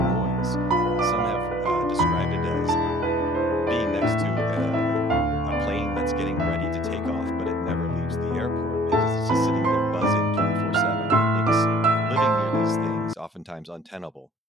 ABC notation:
X:1
M:6/8
L:1/16
Q:3/8=57
K:Am
V:1 name="Grand piano"
a4 b2 d'4 c'2 | b4 a2 B2 c2 d2 | e2 d2 e2 f2 d2 B2 | e8- e2 z2 |
[Aea]2 [Bb]2 [cc']2 [dd']2 [ee']2 [ff']2 | [ec'e']2 [dd']2 [ee']2 [cac']6 |]
V:2 name="Grand piano"
B,,, B,, B, D F B d f d B F D | E,, B,, ^G, D E ^G E D E G E D | A,, E, A, C E A D,, D, B, D, B, D, | E,, E, A, C E A E,, B,, ^G, B, E ^G |
A,,2 [E,CE]4 ^G,,2 [E,B,E]4 | A,,2 [E,A,E]6 [E,A,E]4 |]